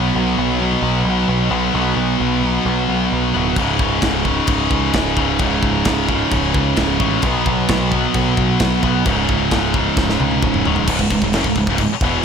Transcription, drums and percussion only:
3.56 kick, crash
3.79 kick
4.02 kick, snare, crash
4.25 kick
4.47 kick, crash
4.71 kick
4.93 kick, snare, crash
5.17 kick
5.39 kick, crash
5.63 kick
5.85 kick, snare, crash
6.09 kick
6.31 kick, crash
6.54 kick
6.76 kick, snare, crash
7.00 kick
7.22 kick, crash
7.46 kick
7.68 kick, snare, crash
7.92 kick
8.14 kick, crash
8.37 kick
8.60 kick, snare, crash
8.83 kick
9.05 kick, crash
9.29 kick
9.51 kick, snare, crash
9.74 kick
9.97 kick, snare
10.09 snare
10.20 high tom
10.31 high tom
10.42 kick, mid tom
10.54 mid tom
10.65 floor tom
10.76 floor tom
10.88 kick, crash
10.99 kick
11.10 kick, crash
11.22 kick
11.33 snare, crash
11.44 kick
11.56 kick, crash
11.67 kick
11.78 kick, crash
12.01 kick, crash

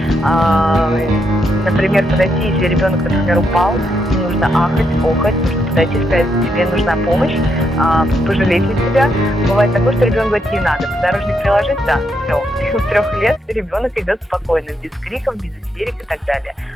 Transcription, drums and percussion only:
0.09 kick, snare
0.25 mid tom
0.42 floor tom, mid tom, high conga, low conga
0.59 floor tom
0.75 kick, floor tom
1.09 floor tom
1.43 kick, snare
1.76 floor tom, mid tom, low conga
1.93 high conga
2.09 kick, floor tom
2.26 floor tom
2.43 floor tom
2.60 floor tom, high conga
2.76 kick, snare
2.93 mid tom
3.10 floor tom, mid tom, high conga, low conga
3.27 floor tom
3.44 kick, floor tom
3.76 floor tom
4.10 kick, snare
4.43 floor tom, mid tom, low conga
4.60 high conga
4.77 kick, floor tom
4.94 floor tom
5.10 floor tom
5.27 floor tom, high conga
5.44 kick, snare
5.60 mid tom
5.77 floor tom, mid tom, high conga, low conga
5.94 floor tom
6.11 kick, floor tom
6.44 floor tom
6.78 kick, snare
7.11 floor tom, mid tom, low conga
7.28 high conga
7.44 kick, floor tom
7.62 floor tom
7.95 floor tom, high conga
8.11 kick, snare, low conga
8.28 mid tom
8.45 floor tom, mid tom, high conga, low conga
8.61 floor tom
8.78 kick, floor tom
9.11 floor tom
9.45 kick, snare
9.78 floor tom, low conga
9.94 high conga
10.12 kick, floor tom
10.45 mid tom
10.62 floor tom
10.80 snare
11.12 floor tom
11.29 mid tom
11.44 kick, floor tom, mid tom
11.79 kick
11.95 floor tom
12.29 floor tom
12.62 mid tom
12.79 kick, floor tom
13.12 mid tom
13.29 floor tom

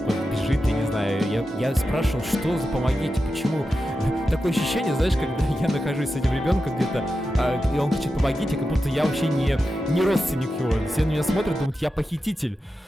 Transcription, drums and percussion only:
0.09 snare, tambourine
0.37 closed hi-hat, tambourine
0.52 kick, closed hi-hat
0.64 kick, closed hi-hat, tambourine
0.81 closed hi-hat
0.92 closed hi-hat, tambourine
1.09 closed hi-hat
1.20 snare, tambourine
1.47 closed hi-hat, tambourine
1.64 closed hi-hat
1.76 kick, closed hi-hat
2.04 kick, closed hi-hat
2.19 closed hi-hat
2.33 snare, tambourine
2.60 closed hi-hat, tambourine
2.76 closed hi-hat
2.88 kick, closed hi-hat, tambourine
3.15 kick, closed hi-hat, tambourine
3.33 closed hi-hat
3.44 snare, tambourine
3.71 kick, closed hi-hat, tambourine
3.88 closed hi-hat
4.00 closed hi-hat
4.17 closed hi-hat
4.28 kick, closed hi-hat, tambourine
4.43 closed hi-hat
4.57 snare, tambourine
4.83 closed hi-hat, tambourine
4.99 kick, closed hi-hat
5.11 kick, closed hi-hat, tambourine
5.39 kick, closed hi-hat, tambourine
5.56 closed hi-hat
5.67 snare, tambourine
5.95 open hi-hat, tambourine
6.12 closed hi-hat
6.24 kick, closed hi-hat, tambourine
6.52 kick, closed hi-hat, tambourine
6.67 closed hi-hat
6.80 snare, tambourine
7.07 closed hi-hat, tambourine
7.24 closed hi-hat
7.35 kick, closed hi-hat, tambourine
7.62 kick, closed hi-hat, tambourine
7.79 closed hi-hat
7.91 snare, tambourine
8.08 closed hi-hat
8.19 kick, closed hi-hat, tambourine
8.35 closed hi-hat
8.47 closed hi-hat, tambourine
8.75 kick, closed hi-hat, tambourine
8.91 closed hi-hat
9.03 snare, tambourine
9.31 closed hi-hat, tambourine
9.47 kick, closed hi-hat
9.59 kick, closed hi-hat, tambourine
9.86 closed hi-hat, tambourine
10.03 closed hi-hat
10.14 snare, tambourine
10.42 closed hi-hat, tambourine
10.58 closed hi-hat
10.71 kick, closed hi-hat, tambourine
10.99 kick, closed hi-hat, tambourine
11.15 closed hi-hat
11.28 snare, tambourine
11.55 closed hi-hat, tambourine

